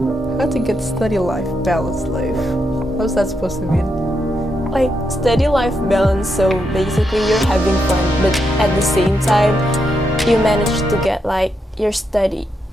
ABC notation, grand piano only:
X:1
M:4/4
L:1/8
Q:"Swing 16ths" 1/4=65
K:Cm
V:1 name="Grand piano"
[C,CEBd]4- [C,CEBd] [C,CEBd]3 | [E,B,FGd]6- [E,B,FGd] z | [C,CDEBd]3 z [C,CEBd]3 z |]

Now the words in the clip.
How to get study life balance life? How's that supposed to mean? Like study life balance. So basically, you're having fun, but at the same time, you manage to get like your study.